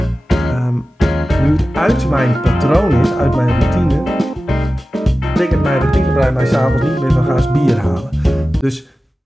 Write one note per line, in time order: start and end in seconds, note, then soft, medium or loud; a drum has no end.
0.00 0.12 A#1 medium
0.00 muted clean electric guitar stroke soft
0.00 closed hi-hat soft
0.30 0.50 D#2 loud
0.30 0.50 F3 loud
0.30 0.50 G#3 loud
0.30 0.50 C#4 loud
0.30 0.50 F4 loud
0.30 0.49 A#4 loud
0.30 kick loud
0.30 snare loud
0.30 crash medium
1.00 1.22 D#2 loud
1.00 1.21 F3 loud
1.00 1.21 G#3 loud
1.00 1.21 G#3 medium
1.00 1.21 C#4 loud
1.00 1.22 C#4 medium
1.00 1.22 F4 loud
1.00 1.22 A#4 loud
1.00 kick loud
1.00 snare loud
1.00 crash medium
1.29 1.56 F1 loud
1.29 1.51 G3 medium
1.29 1.43 G3 medium
1.29 1.43 A3 medium
1.29 1.46 C4 medium
1.29 1.45 D#4 medium
1.29 1.44 D#4 loud
1.29 1.44 A4 medium
1.29 kick loud
1.29 closed hi-hat loud
1.46 muted clean electric guitar stroke soft
1.46 closed hi-hat soft
1.58 1.73 F3 medium
1.58 muted clean electric guitar stroke soft
1.58 kick loud
1.58 closed hi-hat medium
1.75 1.86 G3 medium
1.75 1.86 G3 soft
1.75 1.86 A3 medium
1.75 1.86 C4 medium
1.75 1.87 D#4 medium
1.75 1.86 D#4 medium
1.75 1.87 A4 medium
1.75 muted fingered electric bass stroke soft
1.75 closed hi-hat medium
1.87 2.14 C2 medium
1.87 1.95 A3 soft
1.87 2.19 C4 medium
1.87 1.95 D#4 soft
1.87 muted clean electric guitar stroke soft
1.87 snare loud
2.04 2.15 F3 medium
2.04 closed hi-hat soft
2.16 2.35 G3 medium
2.16 2.30 G3 medium
2.16 2.31 A3 medium
2.16 2.32 C4 medium
2.16 2.32 D#4 medium
2.16 2.31 D#4 medium
2.16 2.33 D#4 medium
2.16 2.32 A4 medium
2.16 open hi-hat medium
2.33 2.77 F4 medium
2.33 muted clean electric guitar stroke soft
2.33 closed hi-hat medium
2.45 2.61 F2 loud
2.45 2.67 G3 medium
2.45 2.68 C4 medium
2.45 2.68 D#4 medium
2.45 2.68 A4 medium
2.45 kick medium
2.45 closed hi-hat medium
2.62 2.73 G3 medium
2.62 2.73 A3 medium
2.62 2.73 D#4 medium
2.62 closed hi-hat soft
2.75 2.93 A4 loud
2.75 muted fingered electric bass stroke soft
2.75 muted clean electric guitar stroke soft
2.75 kick loud
2.75 closed hi-hat medium
2.91 3.03 F2 medium
2.91 3.02 F3 medium
2.91 3.02 G3 medium
2.91 3.02 C4 medium
2.91 3.03 D#4 medium
2.91 3.35 F4 medium
2.91 3.03 A4 medium
2.91 closed hi-hat soft
3.03 3.17 F3 medium
3.03 muted clean electric guitar stroke soft
3.03 muted fingered electric bass stroke soft
3.03 snare loud
3.19 3.32 F1 medium
3.19 3.30 G3 medium
3.19 3.31 A3 medium
3.19 3.31 D#4 medium
3.19 muted clean electric guitar stroke soft
3.32 3.39 A3 soft
3.32 3.39 D#4 soft
3.32 3.50 D#4 medium
3.32 closed hi-hat medium
3.48 3.61 E1 medium
3.48 3.59 G3 medium
3.48 3.60 C4 medium
3.48 4.33 C4 medium
3.48 3.60 D#4 medium
3.48 3.61 A4 loud
3.48 closed hi-hat medium
3.61 3.87 F1 loud
3.61 3.83 G3 medium
3.61 3.75 G3 medium
3.61 3.75 A3 medium
3.61 3.77 C4 medium
3.61 3.77 D#4 loud
3.61 3.75 D#4 loud
3.61 3.76 A4 medium
3.61 kick loud
3.61 closed hi-hat loud
3.77 muted clean electric guitar stroke medium
3.90 4.04 F3 medium
3.90 muted clean electric guitar stroke soft
3.90 kick medium
3.90 closed hi-hat medium
4.06 4.17 G3 medium
4.06 4.18 G3 medium
4.06 4.18 A3 medium
4.06 4.19 C4 medium
4.06 4.19 D#4 medium
4.06 4.18 D#4 medium
4.06 4.19 A4 medium
4.06 muted fingered electric bass stroke soft
4.06 closed hi-hat medium
4.19 4.26 A3 soft
4.19 4.26 D#4 soft
4.19 muted clean electric guitar stroke soft
4.19 snare loud
4.35 4.46 F3 medium
4.35 muted fingered electric bass stroke soft
4.35 closed hi-hat soft
4.48 4.75 C2 loud
4.48 4.66 G3 medium
4.48 4.62 G3 medium
4.48 4.62 A3 medium
4.48 4.64 C4 medium
4.48 4.63 D#4 medium
4.48 4.62 D#4 medium
4.48 4.64 C5 medium
4.48 open hi-hat medium
4.64 muted clean electric guitar stroke medium
4.64 closed hi-hat medium
4.77 muted clean electric guitar stroke soft
4.77 closed hi-hat medium
4.93 5.04 G3 medium
4.93 5.04 A3 medium
4.93 5.04 D#4 medium
4.93 muted clean electric guitar stroke medium
4.93 snare soft
4.93 closed hi-hat soft
5.06 5.32 C2 medium
5.06 kick loud
5.06 closed hi-hat medium
5.22 5.33 F3 medium
5.22 5.34 G3 medium
5.22 5.35 C4 medium
5.22 5.36 D#4 medium
5.22 5.36 A4 medium
5.22 closed hi-hat soft
5.36 5.66 D#4 medium
5.36 muted clean electric guitar stroke soft
5.36 snare loud
5.51 5.63 F2 medium
5.51 5.62 G3 medium
5.51 5.62 A3 medium
5.51 5.62 D#4 medium
5.51 muted clean electric guitar stroke soft
5.51 kick medium
5.51 closed hi-hat soft
5.64 5.86 G3 medium
5.64 5.81 C4 medium
5.64 5.80 D#4 medium
5.64 5.82 F4 medium
5.64 5.80 A4 medium
5.64 closed hi-hat medium
5.81 5.92 D2 medium
5.81 5.91 F3 medium
5.81 6.24 G#4 loud
5.81 muted clean electric guitar stroke medium
5.81 closed hi-hat medium
5.93 6.19 D#2 loud
5.93 6.07 F3 medium
5.93 6.07 G#3 medium
5.93 6.07 C#4 loud
5.93 kick loud
5.93 closed hi-hat medium
6.10 closed hi-hat soft
6.22 6.36 D#3 soft
6.22 6.30 B4 loud
6.22 kick medium
6.22 closed hi-hat medium
6.39 6.49 F3 medium
6.39 6.49 G#3 medium
6.39 6.50 C#4 medium
6.39 6.82 A#4 loud
6.39 muted fingered electric bass stroke soft
6.39 closed hi-hat medium
6.52 6.77 A#2 medium
6.52 6.58 G#3 soft
6.52 6.58 C#4 soft
6.52 snare loud
6.68 6.78 D#3 medium
6.68 closed hi-hat soft
6.80 6.94 F3 medium
6.80 6.94 G#3 medium
6.80 6.94 C#4 medium
6.80 6.97 G#4 loud
6.80 open hi-hat medium
6.97 7.79 F4 medium
6.97 closed hi-hat medium
7.10 7.24 D#3 loud
7.10 kick loud
7.10 closed hi-hat medium
7.26 7.36 F3 medium
7.26 7.36 G#3 medium
7.26 7.36 C#4 medium
7.38 muted fingered electric bass stroke medium
7.38 kick medium
7.38 closed hi-hat medium
7.55 7.65 D#3 medium
7.55 7.66 D#3 loud
7.55 closed hi-hat soft
7.68 7.81 D#3 medium
7.68 muted fingered electric bass stroke soft
7.68 snare medium
7.83 7.95 F2 loud
7.83 7.94 F3 medium
7.83 7.94 G#3 medium
7.83 7.94 C#4 medium
7.83 closed hi-hat soft
7.96 8.03 G#3 soft
7.96 8.03 C#4 soft
7.96 closed hi-hat medium
8.12 8.24 D2 medium
8.12 closed hi-hat medium
8.25 8.51 D#2 loud
8.25 8.38 F3 medium
8.25 8.38 G#3 medium
8.25 8.39 C#4 loud
8.25 kick loud
8.25 closed hi-hat medium
8.54 8.61 D#3 medium
8.54 kick loud
8.54 closed hi-hat medium